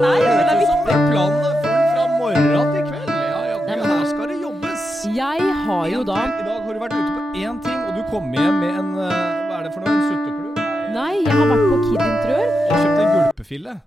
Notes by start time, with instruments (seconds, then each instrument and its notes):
Already playing: koto D3 D4 E4, shakuhachi B4
0.21 koto E4
0.25 shakuhachi F5
0.87 koto D3, shakuhachi E5
0.92 koto D4, shakuhachi D5
1.64 koto E4, shakuhachi E5
2.29 shakuhachi E5
2.35 koto D3 D4
2.39 shakuhachi D5
3.08 koto E4, shakuhachi D5
3.84 koto D4
4.63 koto E4
5.39 koto D4
6.15 koto E4
6.90 koto D4
7.65 koto E4
8.36 koto D4
9.10 koto E4
9.86 koto D4
10.56 koto E4
11.25 koto A2
11.30 koto D4, shakuhachi A4
11.71 shakuhachi F4
11.95 shakuhachi E5
12.00 koto E4
12.06 shakuhachi D5
12.70 koto E3 D4
12.78 shakuhachi D5
12.97 shakuhachi D#5
13.09 shakuhachi E5